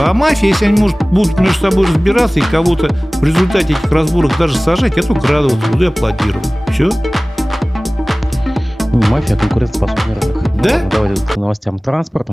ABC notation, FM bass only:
X:1
M:4/4
L:1/8
Q:"Swing 16ths" 1/4=127
K:Clyd
V:1 name="FM bass" clef=bass
z A,,, z A,,, z A,,, z A,,, | z A,,, z A,,, z A,,, z A,,, | z A,,, z A,,, z A,,, z A,, | z A,,, z A,,, z A,,, z A,,, |
z A,,, z A,,, z A,,, z A,,, | z A,,, z A,,, z A,,, z A,,, |]